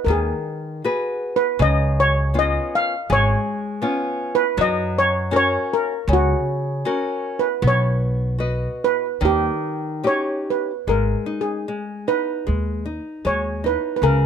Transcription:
0.05 D#2 D#3 A#4
0.10 G#4
0.84 F#4 G#4 B4
1.36 B4
1.59 C#2 C#3 D#5
2.00 C#5
2.34 B3 C#4 F4
2.39 D#5
2.75 F5
3.10 G#1 G#3 C#5
3.82 B3 C#4 F4
4.35 B4
4.57 F#2 F#3 D#5
4.98 C#5
5.31 C#4 F#4 A#4
5.36 C#5
5.73 A#4
6.08 C#2 C#3
6.13 F#4
6.85 C#4 F#4 A#4
7.39 B4
7.62 B1 B3
7.67 C#5
8.39 F#4 B4 D#5
8.84 B4
9.21 D#2 D#3
9.25 G4
10.04 C#4 D#4 G4 C#5
10.50 B4
10.87 G#1 G#3 A#4
11.26 D#4
11.41 G#4
11.68 G#3
12.08 D#4 B4
12.47 D#2 G#3
12.86 D#4
13.25 D#2 G#3 C#5
13.64 D#4 B4
13.96 B4
14.02 C#2 C#3 A#4

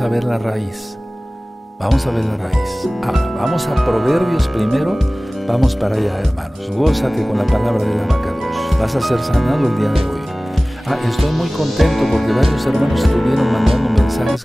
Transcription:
Already playing: G#3 B3 D#4 G#4 G#5
1.91 E2, kick, closed hi-hat
2.22 closed hi-hat
2.39 F#2
2.52 B4 B5, kick, closed hi-hat
2.84 B2 F#3 G#3 E4, closed hi-hat
3.14 E5 E6, kick, closed hi-hat
3.45 B2 E5 E6, closed hi-hat
3.76 D#5 D#6, kick, closed hi-hat
4.07 D5 D6, closed hi-hat
4.39 C2, kick, closed hi-hat
4.70 G3 C4 D4, closed hi-hat
4.85 G2
5.01 kick, closed hi-hat
5.32 G2, closed hi-hat
5.63 kick, closed hi-hat
5.94 C2, closed hi-hat
6.24 kick, closed hi-hat
6.55 G2, closed hi-hat
6.72 closed hi-hat
6.86 A2 A3 B3 C#4, kick, closed hi-hat
7.17 closed hi-hat
7.33 B2
7.48 B4 B5, kick, closed hi-hat
7.79 E2, closed hi-hat
8.09 C#5 C#6, kick, closed hi-hat
8.40 E2 B4 B5, closed hi-hat
8.55 C#5 C#6, closed hi-hat
8.72 kick, closed hi-hat
9.02 D#5 D#6, closed hi-hat
9.18 closed hi-hat
9.33 B2 D#3 B3 C#4, kick, closed hi-hat, riser
9.64 closed hi-hat
9.80 C#3
9.95 kick, snare, closed hi-hat
10.26 F#2, closed hi-hat
10.57 kick, closed hi-hat
10.88 B2, closed hi-hat
11.04 closed hi-hat
11.19 kick, snare, closed hi-hat
11.49 G#2, snare, closed hi-hat
11.79 A2 E3 A3 C#4 E4 C#5, kick, crash
12.12 closed hi-hat, floor tom
12.27 B2
12.43 kick, snare, closed hi-hat
12.74 E2 A3 C#4 E4, closed hi-hat
12.90 floor tom
12.96 B4
13.03 A3 A4, kick, closed hi-hat
13.36 E2, closed hi-hat
13.67 kick, snare, closed hi-hat
13.96 E2 E3 B3 E4 G#4 G#5, kick, closed hi-hat
14.14 closed hi-hat
14.26 C#4 C#5, closed hi-hat

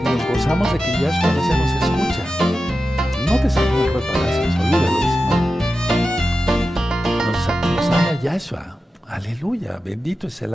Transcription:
Already playing: D#2 D#3 A#4
0.05 G3 A#3 D#4 G4
0.19 D#4 F4 G4
0.34 A#1 A2 G4
0.49 A#4
0.64 G2 A#3 D#4 G4
0.79 E5
0.93 F2 F5
1.07 G5
1.21 F3 A3 C4 F4 A5
1.36 C4 F4 A#5
1.51 C2 C3 A5
1.81 F3 A3 C4 F4
1.95 G5
2.09 F2 F5
2.25 D#5
2.39 F3 A3 C4 F4 D5
2.53 C4 F4 C#5
2.68 C2 A2 C5
2.98 A#2 C4 F4
3.13 D5
3.26 C2 C3 D#5
3.55 D#3 G3 C4 D#4 G4 D5
3.71 B4
3.84 D2 G2 C5
3.99 D5
4.13 D#2 D#3 G3 C4 D#4 G4 D#5
4.27 E5
4.42 F2 F5
4.57 G5
4.72 F3 A3 C4 F4 A5
4.87 C4 F4 A#5
5.01 C2 C3 A5
5.30 F3 A3 C4 F4
5.59 A#1 A#2 D5
5.75 D#5
5.88 F3 A#3 D4 F4 F5
6.03 D4 F4 F#5
6.17 F1 F2 F5
6.46 F3 A#3 D4 F4
6.62 D4 F4
6.75 A#1 A#2 A#3
6.91 F4
7.04 F3 A#3 D4 F4
7.20 F4 A#4
7.33 F1 F2 A#3
7.49 F4
7.63 F3 A#3 D4 F4
7.77 D4 F4
7.91 A#1 A#2 F3 A#3 D4 F4 F5
7.96 F4 A#4

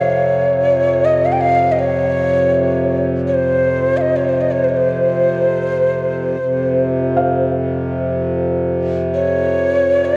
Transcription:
Already playing: F2 C3 C#5
1.05 D#5
1.25 F5
1.32 G5
1.41 F5
1.72 D#5
1.79 C#5
3.28 C#5
3.34 C5
3.97 D#5 F5
4.16 C#5
4.29 C5
4.41 D#5
4.51 C#5
4.64 C5
4.69 C#5
4.76 C5
6.38 F2 C3
7.17 F5
9.14 C#5
10.05 D#5

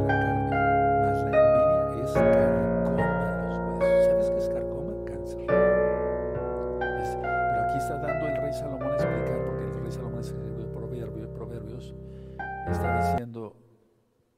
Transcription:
Already playing: C#2 G#2 C#5 F5
0.09 G5
0.52 F5
1.33 D#5
2.15 A#1 C#5
2.98 A#2 A#4
3.81 C#5
5.48 B1 D5
6.35 B2
6.81 G5
7.24 F5
8.08 E5
8.81 D5
8.99 C2 E3 G3 G4
9.03 C5
12.39 G5
12.67 F2
12.71 G#3
12.75 F4
12.84 F5

